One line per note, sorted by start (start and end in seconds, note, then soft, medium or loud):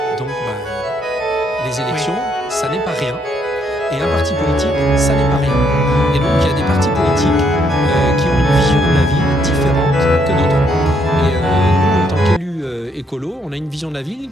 0.00 0.13 A4 medium
0.00 0.17 F#5 medium
0.27 0.50 B4 medium
0.27 0.50 G#5 medium
0.64 0.87 C#5 medium
0.64 0.80 F#5 medium
0.83 0.99 E5 medium
1.01 1.17 B4 medium
1.01 1.66 D#5 medium
1.19 1.43 A4 medium
1.57 1.73 B4 medium
1.76 1.92 A4 medium
1.76 2.40 F#5 medium
1.94 2.17 G#4 medium
2.32 2.48 F#4 medium
2.49 2.65 G#4 medium
2.49 2.72 E5 medium
2.68 2.84 A4 medium
2.86 3.09 B4 medium
2.86 3.09 D#5 medium
3.23 3.87 G#4 medium
3.23 3.40 C#5 medium
3.42 3.58 B4 soft
3.61 3.77 D#5 medium
3.79 3.96 E5 medium
3.98 4.21 E2 loud
3.98 4.21 E3 medium
3.98 4.21 G#4 medium
3.98 5.26 C#5 medium
4.35 4.58 D2 medium
4.35 4.58 D3 medium
4.35 4.51 A4 medium
4.54 4.70 F#4 medium
4.73 5.36 C#2 medium
4.73 5.36 C#3 medium
4.73 4.96 G#4 medium
5.10 5.33 A4 medium
5.47 5.63 B1 medium
5.47 5.63 B2 medium
5.47 6.11 B4 medium
5.47 6.74 D5 medium
5.66 5.81 C#2 medium
5.66 5.81 C#3 medium
5.84 6.07 D2 medium
5.84 6.07 D3 medium
6.21 6.44 E2 medium
6.21 6.44 E3 medium
6.21 6.44 C#5 medium
6.58 6.81 F#2 medium
6.58 6.81 F#3 medium
6.58 6.74 B4 medium
6.77 6.93 A4 medium
6.95 7.11 E2 medium
6.95 7.11 E3 loud
6.95 7.58 G#4 medium
6.95 7.18 E5 medium
7.13 7.36 D2 medium
7.13 7.36 D3 medium
7.32 7.55 F#5 medium
7.51 7.66 E2 medium
7.51 7.66 E3 medium
7.68 7.85 D2 medium
7.68 7.85 D3 medium
7.68 8.33 B4 medium
7.68 9.61 G#5 medium
7.87 8.11 C#2 medium
7.87 8.10 C#3 medium
8.25 8.41 B1 medium
8.25 8.41 B2 medium
8.43 8.59 C#2 medium
8.43 8.59 C#3 medium
8.43 8.66 A4 medium
8.62 8.78 D2 medium
8.62 8.78 D3 medium
8.80 9.03 E2 medium
8.80 9.04 E3 medium
8.80 9.03 G#4 medium
9.18 9.82 C#2 medium
9.18 9.82 C#3 medium
9.18 9.34 F#4 medium
9.37 9.52 E4 medium
9.55 9.71 G#4 medium
9.73 9.89 A4 medium
9.92 10.15 E2 medium
9.92 10.15 E3 medium
9.92 10.15 B4 loud
9.92 10.56 E5 medium
10.29 10.45 F#2 medium
10.29 10.46 F#3 medium
10.29 10.52 A4 medium
10.48 10.64 C#2 medium
10.48 10.64 C#3 medium
10.66 10.90 D#2 medium
10.66 10.90 D#3 medium
10.66 11.31 G#4 medium
10.66 10.83 F#5 medium
10.85 11.01 G#5 medium
11.04 11.27 E2 medium
11.04 11.27 E3 medium
11.04 11.20 A5 medium
11.23 11.39 B5 medium
11.41 12.06 F#2 medium
11.41 12.06 F#3 medium
11.41 11.57 F#4 medium
11.41 12.05 A5 medium
11.60 11.76 G#4 medium
11.79 12.02 A4 medium
12.15 12.37 G#2 medium
12.15 12.37 G#3 medium
12.15 12.37 B4 medium
12.15 12.37 G#5 medium